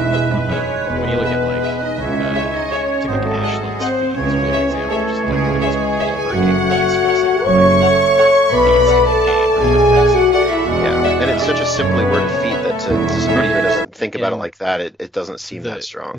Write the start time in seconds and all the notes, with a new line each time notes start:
Already playing: E2 G#3 E4 B4 E5
0.13 G#4 B4 E5
0.31 B3 B4
0.50 C#4 G#4 B4 C#5 E5
0.86 E1 E2 B3 B4
1.24 B3 G#4 B4 E5
1.62 G#4 B4 E5
1.80 D#4 D#5
1.98 C#2 G#3 E4 C#5 E5
2.35 G#4 C#5 E5
2.54 D#4 D#5
2.71 C#4 G#4 C#5 E5
3.08 G#1 G#2 F#3 C4 C5 D#5
3.24 A3 A4
3.43 G#4 D#5 F#5
3.62 G#3 G#4
3.80 C4 G#4 C5 D#5 F#5
4.13 C#2 C#3 C#4 C#5
4.17 E3
4.52 G#4 C#5 E5
4.70 G#3 G#4
4.89 A3 G#4 A4 C#5 E5
5.24 C#2 C#3 G#3 G#4
5.60 G#3 G#4 C#5 E5
5.99 G#4 C#5 E5
6.16 G#4 G#5
6.32 F#1 F#2 A3 F#4 C#5 F#5
6.70 A4 C#5 F#5
7.08 A4 C#5 F#5
7.44 F#1 F#2 A3 C#5 C#6
7.80 A4 C#5 F#5
8.17 A4 C#5 F#5
8.52 B1 B2 A3 B4 D5 B5
8.87 A4 D5 F#5
9.06 A4 A5
9.25 A4 D5 F#5
9.59 B1 B2 G#4 G#5
9.95 A4 D5 F#5
10.14 F#4 F#5
10.32 A3 F#4 A4 D5 F#5
10.49 E4 E5
10.66 E1 E2 G#3 F#4 D5 F#5
11.03 G#4 D5 E5
11.21 E4 E5
11.41 G#3 D4 G#4 D5 E5
11.77 F#1 F#2 A3 C#4 C#5
11.93 B3 B4
12.12 A4 C#5 E5
12.30 C#4 C#5
12.49 B3 A4 B4 C#5 E5
12.68 A3 A4
12.89 E1 E2 A3 E4 C#5 E5
13.28 A4 C#5 E5 G#5
13.67 A4 C#5 E5